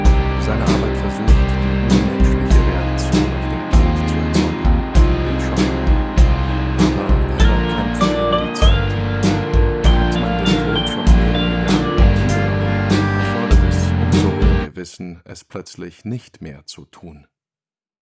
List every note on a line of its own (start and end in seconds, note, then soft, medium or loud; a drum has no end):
0.00 0.35 C3 medium
0.00 0.56 G4 medium
0.05 1.08 C2 medium
0.05 0.35 D#3 medium
0.05 0.36 G3 medium
0.05 0.35 C4 medium
0.05 0.35 D4 medium
0.05 0.34 G4 medium
0.05 kick medium
0.05 closed hi-hat medium
0.35 0.65 G3 soft
0.35 0.65 C4 soft
0.35 0.66 D4 soft
0.35 0.66 G4 soft
0.56 0.93 F4 medium
0.66 0.97 C3 medium
0.66 0.97 D#3 medium
0.66 0.97 G3 medium
0.66 0.96 C4 medium
0.66 0.96 D4 medium
0.66 0.95 G4 medium
0.66 snare medium
0.66 closed hi-hat soft
0.96 1.25 G3 soft
0.96 1.26 C4 soft
0.96 1.27 D4 medium
0.96 1.27 G4 medium
1.26 2.05 C2 medium
1.26 2.49 C3 medium
1.26 2.48 D#3 medium
1.26 1.58 G3 medium
1.26 1.57 C4 medium
1.26 1.57 D4 medium
1.26 1.56 G4 medium
1.26 kick medium
1.26 closed hi-hat soft
1.57 1.88 G3 soft
1.57 1.88 C4 soft
1.57 1.88 D4 soft
1.57 1.88 G4 soft
1.88 2.48 C3 medium
1.88 2.48 D#3 medium
1.88 2.49 G3 medium
1.88 2.49 C4 medium
1.88 2.50 D4 medium
1.88 2.50 G4 medium
1.88 snare medium
1.88 closed hi-hat soft
2.20 2.46 C2 medium
2.20 kick medium
2.49 3.54 C2 medium
2.49 2.80 C3 medium
2.49 2.80 F3 medium
2.49 3.73 G#3 medium
2.49 2.80 C4 medium
2.49 2.80 D#4 medium
2.49 2.78 G#4 medium
2.49 kick loud
2.49 closed hi-hat medium
2.53 3.75 F4 medium
2.79 3.11 C4 soft
2.79 3.11 D#4 soft
2.79 3.11 G#4 medium
3.11 3.42 C3 medium
3.11 3.42 F3 medium
3.11 3.42 C4 medium
3.11 3.41 D#4 medium
3.11 3.40 G#4 medium
3.11 snare medium
3.11 closed hi-hat medium
3.41 3.72 C4 soft
3.41 3.73 D#4 soft
3.41 3.72 G#4 soft
3.71 4.50 D#2 medium
3.71 4.92 C3 medium
3.71 4.03 F3 medium
3.71 4.94 G#3 medium
3.71 4.03 C4 medium
3.71 4.03 D#4 medium
3.71 4.02 G#4 medium
3.71 kick medium
3.71 closed hi-hat medium
3.75 4.97 F4 medium
4.03 4.33 C4 soft
4.03 4.33 D#4 soft
4.03 4.34 G#4 medium
4.33 4.93 C3 medium
4.33 4.94 F3 medium
4.33 4.94 C4 medium
4.33 4.95 D#4 medium
4.33 4.95 G#4 medium
4.33 snare medium
4.33 closed hi-hat medium
4.64 4.77 D#2 medium
4.64 kick medium
4.95 5.99 C2 medium
4.95 5.25 C3 medium
4.95 5.25 F3 medium
4.95 6.16 G#3 medium
4.95 5.26 C4 medium
4.95 5.25 D#4 medium
4.95 6.19 F4 medium
4.95 5.24 G#4 medium
4.95 kick loud
4.95 closed hi-hat medium
5.25 5.56 C4 soft
5.25 5.56 D#4 soft
5.25 5.56 G#4 medium
5.56 5.87 C3 medium
5.56 5.87 F3 medium
5.56 5.87 C4 medium
5.56 5.88 D#4 medium
5.56 5.86 G#4 medium
5.56 snare medium
5.56 closed hi-hat soft
5.87 6.16 C4 soft
5.87 6.17 D#4 soft
5.87 6.17 G#4 medium
5.87 kick medium
6.16 6.95 C2 medium
6.16 7.37 C3 medium
6.16 6.47 F3 medium
6.16 7.38 G#3 medium
6.16 6.48 C4 medium
6.16 6.48 D#4 medium
6.16 7.42 F4 medium
6.16 6.46 G#4 medium
6.16 kick medium
6.16 closed hi-hat medium
6.48 6.77 C4 soft
6.48 6.78 D#4 soft
6.48 6.78 G#4 medium
6.77 7.39 C3 medium
6.77 7.41 F3 medium
6.77 7.40 C4 medium
6.77 7.40 D#4 medium
6.77 7.40 G#4 medium
6.77 snare medium
6.77 closed hi-hat soft
7.09 7.35 C2 medium
7.09 kick medium
7.39 8.43 A#1 medium
7.39 7.71 A#2 medium
7.39 7.71 D3 medium
7.39 7.71 F3 medium
7.39 7.71 A#3 medium
7.39 7.71 D4 medium
7.39 8.61 F4 medium
7.39 8.00 A#4 medium
7.39 7.69 A#4 medium
7.39 kick medium
7.39 closed hi-hat medium
7.70 8.01 F3 soft
7.70 8.01 A#3 soft
7.70 8.02 D4 soft
7.70 8.01 A#4 soft
8.01 8.32 A#2 medium
8.01 8.32 D3 medium
8.01 8.32 F3 medium
8.01 8.32 A#3 medium
8.01 8.32 D4 medium
8.01 8.30 A#4 medium
8.01 8.32 D5 medium
8.01 snare medium
8.01 closed hi-hat soft
8.32 8.61 F3 soft
8.32 8.62 A#3 soft
8.32 8.62 A#4 soft
8.32 8.62 D#5 medium
8.60 9.39 G1 medium
8.60 9.81 A#2 medium
8.60 9.82 D3 medium
8.60 8.93 F3 medium
8.60 8.93 A#3 medium
8.60 9.83 F4 medium
8.60 9.50 F5 medium
8.60 kick medium
8.60 closed hi-hat medium
8.65 8.93 D4 medium
8.65 8.92 A#4 medium
8.94 9.23 F3 soft
8.94 9.23 A#3 soft
8.94 9.23 D4 soft
8.94 9.24 A#4 soft
9.23 9.83 A#2 medium
9.23 9.83 D3 medium
9.23 9.83 F3 medium
9.23 9.84 A#3 medium
9.23 9.84 D4 medium
9.23 9.85 A#4 medium
9.23 snare medium
9.23 closed hi-hat medium
9.53 9.66 G1 medium
9.53 kick medium
9.84 10.88 A#1 medium
9.84 10.15 A#2 medium
9.84 10.15 D3 medium
9.84 10.15 F3 medium
9.84 10.14 A#3 medium
9.84 10.13 D4 medium
9.84 11.06 F4 medium
9.84 10.12 A#4 medium
9.84 10.15 G5 medium
9.84 kick medium
9.84 closed hi-hat medium
10.13 10.45 F3 soft
10.13 10.45 A#3 soft
10.13 10.45 D4 soft
10.13 10.45 A#4 soft
10.13 10.44 F5 medium
10.45 10.76 A#2 medium
10.45 10.76 D3 medium
10.45 10.76 F3 medium
10.45 10.76 A#3 medium
10.45 10.75 D4 medium
10.45 10.75 A#4 medium
10.45 10.75 F5 medium
10.45 snare medium
10.45 closed hi-hat medium
10.76 11.05 F3 soft
10.76 11.07 A#3 soft
10.76 11.07 D4 soft
10.76 11.07 A#4 soft
10.76 11.34 G5 medium
11.06 11.84 A#1 medium
11.06 11.96 A#2 medium
11.06 11.96 D3 medium
11.06 11.37 F3 medium
11.06 11.38 A#3 medium
11.06 11.38 D4 medium
11.06 11.98 F4 medium
11.06 11.37 A#4 medium
11.06 kick loud
11.06 closed hi-hat medium
11.35 11.68 A#4 soft
11.35 11.66 F5 medium
11.39 11.68 F3 soft
11.39 11.68 A#3 soft
11.39 11.68 D4 soft
11.67 11.98 A#2 medium
11.67 11.99 D3 medium
11.67 11.99 F3 medium
11.67 11.98 A#3 medium
11.67 11.98 D4 medium
11.67 11.98 A#4 medium
11.67 12.10 D5 medium
11.67 snare medium
11.67 closed hi-hat medium
11.98 12.24 G1 medium
11.98 12.60 G2 soft
11.98 12.60 D3 medium
11.98 12.60 G3 medium
11.98 12.60 A#3 medium
11.98 12.59 D4 medium
11.98 13.19 G4 medium
11.98 12.59 A#4 medium
11.98 kick medium
12.15 snare soft
12.28 13.31 G1 medium
12.28 12.43 F4 medium
12.28 closed hi-hat medium
12.60 12.90 G3 soft
12.60 12.90 A#3 soft
12.60 12.90 D4 soft
12.60 12.90 F4 medium
12.60 12.90 A#4 medium
12.89 13.20 G2 medium
12.89 13.21 D3 medium
12.89 13.21 G3 medium
12.89 13.21 A#3 medium
12.89 13.20 D4 medium
12.89 13.49 G4 medium
12.89 13.19 A#4 medium
12.89 snare medium
12.89 closed hi-hat soft
13.20 14.40 G2 medium
13.20 14.40 D3 medium
13.20 13.49 G3 soft
13.20 13.50 A#3 soft
13.20 13.51 D4 soft
13.20 14.40 G4 medium
13.20 13.51 A#4 medium
13.50 14.28 F1 medium
13.50 13.81 G3 medium
13.50 13.81 A#3 medium
13.50 13.81 D4 medium
13.50 13.80 A#4 medium
13.50 kick loud
13.50 closed hi-hat medium
13.81 14.11 G3 soft
13.81 14.12 A#3 soft
13.81 14.12 D4 soft
13.81 14.12 A#4 medium
14.12 14.67 G2 medium
14.12 14.67 D3 medium
14.12 14.67 G3 medium
14.12 14.67 A#3 medium
14.12 14.67 D4 medium
14.12 14.67 A#4 medium
14.12 snare loud
14.12 closed hi-hat medium
14.41 14.55 F1 medium
14.41 14.67 G2 medium
14.41 14.67 D3 medium
14.41 14.67 G3 medium
14.41 14.67 A#3 medium
14.41 14.67 D4 medium
14.41 14.67 G4 medium
14.41 kick medium